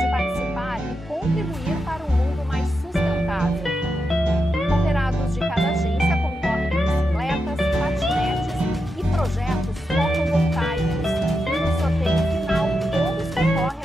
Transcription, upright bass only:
0.00 0.18 D2 medium
0.34 1.04 A1 medium
1.22 1.91 A1 medium
2.08 2.78 D2 medium
2.95 3.65 G1 medium
3.82 4.52 D2 medium
4.68 5.38 G1 medium
5.56 6.26 D2 medium
6.43 7.12 D2 medium
7.30 7.67 D2 medium
7.73 8.10 C2 medium
8.15 8.85 B1 medium
9.02 9.72 F#1 medium
9.90 10.59 E2 medium
10.76 11.46 B1 medium
11.64 12.33 E2 medium
12.50 13.20 B1 medium
13.38 13.70 A1 medium

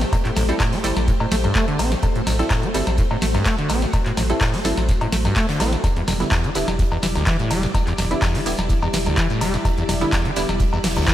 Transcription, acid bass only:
0.01 0.05 A2 medium
0.13 0.17 A2 medium
0.25 0.31 A2 medium
0.36 0.43 A1 medium
0.60 0.74 A2 medium
0.73 0.79 A3 loud
1.08 1.12 A2 medium
1.20 1.27 A2 medium
1.32 1.36 A3 medium
1.44 1.53 G2 medium
1.55 1.66 A3 loud
1.68 1.81 D3 medium
1.79 1.93 C4 medium
1.92 1.95 A2 medium
2.03 2.07 A2 medium
2.15 2.22 A2 medium
2.27 2.34 A1 medium
2.51 2.65 A2 medium
2.63 2.69 A3 loud
2.98 3.02 A2 medium
3.11 3.17 A2 medium
3.22 3.26 A3 medium
3.35 3.44 G2 medium
3.46 3.56 A3 loud
3.58 3.71 D3 medium
3.70 3.84 C4 medium
3.82 3.86 A2 medium
3.94 3.98 A2 medium
4.06 4.12 A2 medium
4.17 4.24 A1 medium
4.41 4.55 A2 medium
4.53 4.60 A3 loud
4.89 4.93 A2 medium
5.01 5.07 A2 medium
5.12 5.17 A3 medium
5.25 5.34 G2 medium
5.36 5.47 A3 loud
5.49 5.62 D3 medium
5.60 5.74 C4 medium
5.73 5.76 A2 medium
5.84 5.88 E2 medium
5.96 6.03 E2 medium
6.08 6.15 E1 medium
6.32 6.46 E2 medium
6.44 6.50 E3 loud
6.79 6.83 E2 medium
6.92 6.98 E2 medium
7.03 7.07 E3 medium
7.16 7.25 D2 medium
7.27 7.37 E3 loud
7.39 7.52 A2 medium
7.51 7.65 G3 medium
7.63 7.67 E2 medium
7.74 7.79 E2 medium
7.87 7.93 E2 medium
7.98 8.05 E1 medium
8.22 8.36 E2 medium
8.35 8.41 E3 loud
8.70 8.74 E2 medium
8.82 8.88 E2 medium
8.94 8.98 E3 medium
9.06 9.15 D2 medium
9.17 9.28 E3 loud
9.30 9.43 A2 medium
9.41 9.55 G3 medium
9.54 9.57 E2 medium
9.65 9.69 E2 medium
9.77 9.84 E2 medium
9.89 9.96 E1 medium
10.13 10.26 E2 medium
10.25 10.31 E3 loud
10.60 10.64 E2 medium
10.73 10.79 E2 medium
10.84 10.88 E3 medium
10.97 11.06 D2 medium
11.08 11.13 E3 loud

